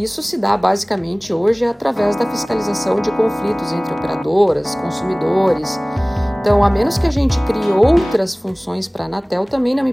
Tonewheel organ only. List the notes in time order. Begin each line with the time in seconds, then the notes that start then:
1.96 E3 B3 C#4 D#4
2.49 E3 B3 C#4 D#4
2.97 E3 B3 C#4 D#4
4.64 D3 A3 B3 C#4
5.62 D3 A3 B3 C#4
5.97 C3 G3 A3 B3
6.49 C3 G3 A3 B3
7.29 E3 B3 C#4 D#4
7.82 E3 B3 C#4 D#4